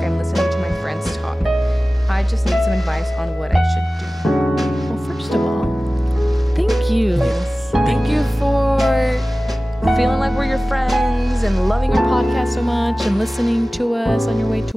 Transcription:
Already playing: upright bass E2, grand piano C#3 G#3 B3 E4 A4 E5
0.35 grand piano C#5, brush sweep, snare, hi-hat pedal
0.70 upright bass G#2
1.05 upright bass D#2, snare
1.40 upright bass B1, brush sweep
1.45 grand piano D#5
2.46 brush sweep, snare, hi-hat pedal
2.52 grand piano E5
3.52 upright bass E2, grand piano F#5, brush sweep
4.25 grand piano D3 G#3 C#4 F#4
4.57 brush sweep, snare, hi-hat pedal
5.29 grand piano G#3 B3 E4
5.63 upright bass B1, brush sweep
6.16 grand piano G#4
6.68 grand piano B4, brush sweep, snare, hi-hat pedal
7.21 grand piano C#5
7.73 upright bass A1, grand piano C#3 A3 B3 G#4 G#5, brush sweep
8.78 grand piano E5, brush sweep, snare, hi-hat pedal
9.48 snare
9.82 upright bass E1, grand piano A3 E4, brush sweep
9.87 grand piano F#5
10.88 brush sweep, snare, hi-hat pedal
10.92 grand piano G#5
11.88 grand piano C#3 A3
11.94 upright bass C#2, grand piano B3 A5, brush sweep, snare
11.99 grand piano F4
13.00 brush sweep, snare, hi-hat pedal
13.74 muted upright bass stroke
14.05 upright bass A1, grand piano B3 C#4 G4, brush sweep

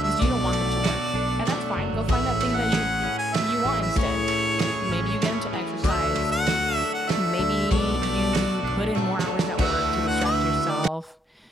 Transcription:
Already playing: fingered electric bass D2, clean electric guitar D3 A3 D4 F#4, steel-string acoustic guitar F#3 A3 D4 A4
0.03 harmonica E5
0.20 fingered electric bass B1, steel-string acoustic guitar B2 F#3 A3 D4 A4, clean electric guitar B2, harmonica D5, kick, ride
0.52 clean electric guitar A3, ride
0.84 steel-string acoustic guitar F#3 A3 D4 A4, clean electric guitar F#4, snare, ride
1.14 fingered electric bass B1, clean electric guitar D4, steel-string acoustic guitar D4 A4
1.18 steel-string acoustic guitar A3
1.45 steel-string acoustic guitar F#3 A3 D4 A4, clean electric guitar A3, snare, ride
1.76 fingered electric bass F#1, clean electric guitar F#3
1.93 fingered electric bass G#1
2.08 fingered electric bass A1, clean electric guitar A2, steel-string acoustic guitar A3 C#4 E4 G#4, harmonica E5, kick, ride
2.40 clean electric guitar A3, ride
2.56 harmonica F#5
2.71 steel-string acoustic guitar A3 C#4 E4 G#4, clean electric guitar G#4, snare, ride
3.02 clean electric guitar C#4, steel-string acoustic guitar C#4 E4 G#4
3.18 harmonica G#5
3.34 steel-string acoustic guitar A3 C#4 E4 G#4, clean electric guitar A3, harmonica E5, snare, ride
3.65 fingered electric bass A1, clean electric guitar E3, steel-string acoustic guitar C#4 E4 G#4
3.81 harmonica E5
3.96 fingered electric bass A2, clean electric guitar A2, steel-string acoustic guitar A3 C#4 E4 G#4, harmonica C#5, kick, ride
4.28 clean electric guitar A3, ride
4.59 steel-string acoustic guitar A3 C#4 E4 G#4, clean electric guitar G#4, snare, ride
4.89 fingered electric bass A1, clean electric guitar C#4
5.22 clean electric guitar A3, steel-string acoustic guitar A3 C#4 E4 G#4, snare, ride
5.53 clean electric guitar E3, steel-string acoustic guitar C#4 E4 G#4
5.83 fingered electric bass D2, steel-string acoustic guitar D3 F#3 A3 D4 A4, clean electric guitar D3, harmonica E5, kick, ride
6.15 clean electric guitar A3, ride
6.32 harmonica F#5
6.45 steel-string acoustic guitar F#3 A3 D4 A4, clean electric guitar F#4, snare, ride
6.76 clean electric guitar D4, harmonica E5
6.93 harmonica F#5
7.07 steel-string acoustic guitar F#3 A3 D4 A4, clean electric guitar A3, harmonica E5, snare, ride
7.39 fingered electric bass D2, clean electric guitar D3, steel-string acoustic guitar A3 D4 A4
7.71 fingered electric bass B1, steel-string acoustic guitar B2 F#3 A3 D4 A4, clean electric guitar B2, harmonica D5, kick, ride
8.02 clean electric guitar A3, ride
8.33 steel-string acoustic guitar F#3 A3 D4 A4, clean electric guitar F#4, snare, ride
8.63 fingered electric bass B1, clean electric guitar D4
8.95 steel-string acoustic guitar F#3 A3 D4 A4, clean electric guitar A3, high tom
9.19 snare
9.27 clean electric guitar F#3, steel-string acoustic guitar A3 D4 A4
9.39 snare
9.58 fingered electric bass D2, clean electric guitar D3 E3 A3 D4 F#4, steel-string acoustic guitar D3 E3 A3 E4 F#4, kick, crash
9.62 harmonica E5
10.07 harmonica F#5
10.21 steel-string acoustic guitar E3 A3 E4 F#4, ride
10.25 harmonica E5
10.70 harmonica D5
10.83 steel-string acoustic guitar E3 A3 E4, ride

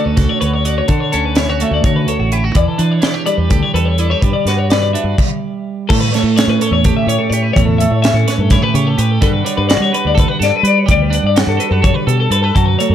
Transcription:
Already playing: clean electric guitar D3 A3 C#4 F#4
0.05 fingered electric bass D2, clean electric guitar B4
0.16 fingered electric bass C#2, clean electric guitar F#4 A4, kick, snare, closed hi-hat
0.29 clean electric guitar C#5
0.40 fingered electric bass D2, clean electric guitar B4 C#5, closed hi-hat
0.53 clean electric guitar C#5
0.65 clean electric guitar F#4 D5, closed hi-hat
0.78 clean electric guitar C#5
0.88 clean electric guitar D3 A4, fingered electric bass D3, kick, closed hi-hat
1.00 clean electric guitar C#5
1.12 fingered electric bass D2, clean electric guitar C#4 A4, closed hi-hat
1.25 clean electric guitar B4
1.35 clean electric guitar E4 C#5, snare, closed hi-hat
1.49 clean electric guitar F#4 C#5
1.60 clean electric guitar A3 E5, closed hi-hat
1.71 fingered electric bass D2, clean electric guitar D5
1.84 fingered electric bass D3, clean electric guitar F#4 C#5, kick, closed hi-hat
1.96 clean electric guitar B4
2.06 fingered electric bass D2, clean electric guitar A4 C#5, closed hi-hat
2.19 fingered electric bass A1, clean electric guitar F#4
2.32 clean electric guitar E4 G4, closed hi-hat
2.44 clean electric guitar F#4
2.54 fingered electric bass E2, clean electric guitar E3 D5, kick, closed hi-hat
2.68 clean electric guitar A4
2.78 fingered electric bass E3, clean electric guitar D4 B4, closed hi-hat
2.91 clean electric guitar C#5
3.02 clean electric guitar E4 D5, snare, closed hi-hat
3.14 clean electric guitar G4 C#5
3.26 clean electric guitar G3 D5, closed hi-hat
3.37 fingered electric bass E2, clean electric guitar B4
3.50 fingered electric bass D2, clean electric guitar G4 A4, kick, closed hi-hat
3.63 clean electric guitar C#5
3.74 fingered electric bass E2, clean electric guitar A4 B4, closed hi-hat
3.85 clean electric guitar C#5
3.98 clean electric guitar E4 D5, closed hi-hat
4.10 clean electric guitar G4 C#5
4.21 fingered electric bass G2, clean electric guitar G3 B4, kick, closed hi-hat
4.33 clean electric guitar D5
4.45 fingered electric bass G2, clean electric guitar F#4 B4, snare, closed hi-hat
4.59 clean electric guitar C#5
4.70 clean electric guitar B4 D5, snare, closed hi-hat
4.82 clean electric guitar D5
4.93 clean electric guitar D4 E5, closed hi-hat
5.04 fingered electric bass G2, clean electric guitar D5
5.18 kick, crash
5.89 fingered electric bass A2, clean electric guitar A2 A4, kick, crash
6.00 clean electric guitar B4
6.12 clean electric guitar A3 C#5, snare, closed hi-hat
6.23 fingered electric bass A2, clean electric guitar A4
6.36 clean electric guitar C#4 C#5, snare, closed hi-hat
6.48 fingered electric bass A2, clean electric guitar B4
6.61 clean electric guitar A4 C#5, closed hi-hat
6.71 fingered electric bass E2, clean electric guitar C#5
6.84 clean electric guitar G4 A4, kick, closed hi-hat
6.97 clean electric guitar E5
7.07 fingered electric bass A2, clean electric guitar C#5, closed hi-hat
7.19 clean electric guitar A4
7.30 fingered electric bass A2, clean electric guitar G4 C#5, closed hi-hat
7.43 clean electric guitar B4
7.53 fingered electric bass E2, clean electric guitar A2 C#5, kick, closed hi-hat
7.65 clean electric guitar A4
7.78 clean electric guitar A3 E5, closed hi-hat
7.91 fingered electric bass A2, clean electric guitar C#5
8.02 clean electric guitar C#4 E5, snare, closed hi-hat
8.14 fingered electric bass A2, clean electric guitar A4
8.27 clean electric guitar B4 C#5, snare, closed hi-hat
8.38 fingered electric bass G2, clean electric guitar A4
8.50 clean electric guitar E4 C#5, kick, snare, closed hi-hat
8.62 clean electric guitar G4 B4
8.74 fingered electric bass C#3, clean electric guitar G4 C#5, closed hi-hat
8.87 clean electric guitar A4
8.98 fingered electric bass A2, clean electric guitar G4 B4, closed hi-hat
9.11 clean electric guitar A4
9.21 fingered electric bass G2, clean electric guitar G3 D4 F#4 A4 B4, kick, closed hi-hat
9.33 clean electric guitar B4
9.45 clean electric guitar D4 C#5, closed hi-hat
9.57 fingered electric bass G2, clean electric guitar B4
9.69 clean electric guitar F#4 D5, snare, closed hi-hat
9.80 fingered electric bass G3, clean electric guitar C#5
9.93 clean electric guitar B4, closed hi-hat
10.05 fingered electric bass D2, clean electric guitar D5
10.15 clean electric guitar A4, kick, closed hi-hat
10.19 clean electric guitar B4
10.28 clean electric guitar B4 F#5
10.40 fingered electric bass G2, clean electric guitar A4 D5, snare, closed hi-hat
10.56 clean electric guitar B4
10.63 fingered electric bass G3, clean electric guitar B4, closed hi-hat
10.68 clean electric guitar D5
10.79 clean electric guitar C#5
10.86 fingered electric bass D2, clean electric guitar G3, kick, closed hi-hat
10.91 clean electric guitar D5
11.02 clean electric guitar B4
11.10 clean electric guitar D4, closed hi-hat
11.15 clean electric guitar F#5
11.23 fingered electric bass G2, clean electric guitar D5
11.36 clean electric guitar F#4 F#5, snare, closed hi-hat
11.47 fingered electric bass G2, clean electric guitar A4
11.57 clean electric guitar A4 B4, closed hi-hat
11.71 fingered electric bass F#2, clean electric guitar A4 B4
11.82 clean electric guitar A4 C#5, kick, closed hi-hat
11.94 clean electric guitar B4
12.07 fingered electric bass B2, clean electric guitar G4 A4, closed hi-hat
12.20 clean electric guitar A4
12.30 fingered electric bass G2, clean electric guitar A4 B4, closed hi-hat
12.43 clean electric guitar A4 B4
12.55 fingered electric bass F#2, clean electric guitar F#3 A4, kick, closed hi-hat
12.66 clean electric guitar B4
12.79 clean electric guitar A3 C#5, closed hi-hat
12.89 fingered electric bass F#2, clean electric guitar A4

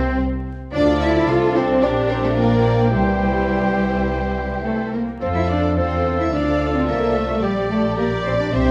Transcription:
Already playing: double bass section C2, bassoon C3, timpani C3, oboe C4, viola section C4, flute C4, cello section C4, violin section C4 C5, french horn section C4
0.73 double bass section D2, bassoon F3, cello section D4, french horn section D4, viola section F4 A4, oboe D5, violin section D5, flute A5
1.00 cello section E4, french horn section E4, violin section E5
1.27 double bass section C2, viola section D4, cello section F4, french horn section F4, violin section A4 F5
1.55 cello section C4, french horn section C4, violin section C5
1.82 double bass section A#1, cello section D4, french horn section D4, viola section G4, violin section A#4 D5, flute G5
2.09 cello section C4, french horn section C4, violin section C5
2.23 cello section A3, french horn section A3, violin section A4
2.37 cello section A#3, french horn section A#3, viola section F4, violin section A#4 D5
2.92 double bass section C2, bassoon E3, french horn section G3, cello section G3, viola section E4, violin section G4 C5, oboe C5
4.61 french horn section A3, cello section A3, violin section A4
4.93 french horn section A#3, cello section A#3, violin section A#4
5.20 double bass section F2, bassoon F3, cello section C4, french horn section C4, viola section F4 A4, oboe A4, violin section C5, flute F5
5.34 cello section E4, french horn section E4, violin section E5
5.49 cello section D4, french horn section D4, violin section D5
5.76 double bass section E2, bassoon F3, cello section C4, french horn section C4, viola section F4 A4, oboe A4, violin section C5, flute F5
6.19 cello section E4, french horn section E4, violin section E5
6.32 double bass section D2, bassoon F3, cello section D4, french horn section D4, viola section F4 A4, oboe A4, violin section D5 F5, flute D5
6.73 cello section C4, french horn section C4, violin section C5
6.87 double bass section C2, cello section A#3, french horn section A#3, violin section A#4 E5
7.15 cello section A3, french horn section A3, violin section A4
7.42 double bass section A#1, cello section G3, bassoon G3, french horn section G3, violin section G4 D5, viola section G4 D5, oboe G4, flute D5
7.70 cello section A3, french horn section A3, violin section A4
7.96 bassoon G3, french horn section A#3, cello section A#3, oboe G4, viola section G4 D5, violin section A#4 D5, flute D5
8.24 cello section C4, french horn section C4, violin section C5
8.38 cello section D4, french horn section D4, violin section D5
8.51 double bass section C2, bassoon G3, french horn section C4, cello section C4, viola section G4 C5, oboe G4, violin section C5 E5, flute E5

